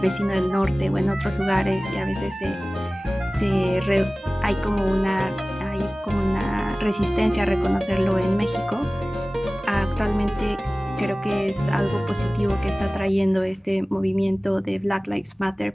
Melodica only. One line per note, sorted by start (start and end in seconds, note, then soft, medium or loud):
0.05 0.22 F5 loud
0.21 0.33 C#5 medium
0.35 0.51 D#5 medium
0.49 0.57 G#4 loud
1.10 1.23 E5 loud
1.22 1.40 F5 medium
1.40 1.53 F#5 loud
1.53 1.71 G5 medium
1.71 1.83 A#5 loud
1.83 2.01 C6 loud
2.00 2.13 A5 loud
2.13 2.31 A#5 medium
2.31 2.44 A5 loud
2.43 2.61 G#5 loud
2.60 2.73 C5 medium
2.73 2.91 D#5 loud
2.90 3.03 G5 medium
3.04 3.22 G#5 loud
3.20 3.33 F5 loud
3.32 3.51 E5 medium
3.50 3.64 G4 medium
3.62 3.81 A#4 medium
3.79 3.93 C#5 medium
3.92 4.03 C5 medium
4.23 6.02 D#4 loud
6.06 7.25 F4 loud
7.29 7.37 G#4 loud
7.47 7.76 G4 medium
7.91 9.79 F4 loud
9.73 10.05 G#4 loud
10.04 11.40 G4 loud
11.57 12.51 F4 loud
12.49 13.05 G4 loud
13.06 13.09 B3 medium